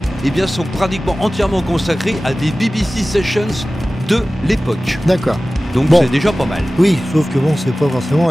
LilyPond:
<<
  \new Staff \with { instrumentName = "Distorted electric guitar" } { \clef bass \time 4/4 \key c \lydian \tempo 4 = 87 <b,, fis, b,>1 | <b,, fis, b,>1 | <b,, fis, b,>1 | }
  \new Staff \with { instrumentName = "Distorted electric guitar" } { \clef bass \time 4/4 \key c \lydian <b,, fis, b,>2~ <b,, fis, b,>8 <b,, fis, b,>8 <b,, fis, b,>4 | <b,, fis, b,>2~ <b,, fis, b,>8 <b,, fis, b,>8 <b,, fis, b,>4 | <b,, fis, b,>2~ <b,, fis, b,>8 <b,, fis, b,>8 <b,, fis, b,>4 | }
  \new Staff \with { instrumentName = "Fingered electric bass" } { \clef bass \time 4/4 \key c \lydian b,,,4 fis,,4 d,,4 a,,4 | b,,,4 d,,4 e,,4 g,,8 a,,8 | b,,,4 fis,,4 r2 | }
  \new DrumStaff \with { instrumentName = "Drums" } \drummode { \time 4/4 <bd cymr>8 cymr8 <cymr sn>8 <bd cymr>8 <bd cymr>8 cymr8 <cymr sn>8 cymr8 | <bd cymr>8 cymr8 <cymr sn>8 <bd cymr>8 <bd cymr>8 <bd cymr>8 <cymr sn>8 cymr8 | <bd cymr>8 cymr8 <cymr sn>8 <bd cymr>8 r4 r4 | }
>>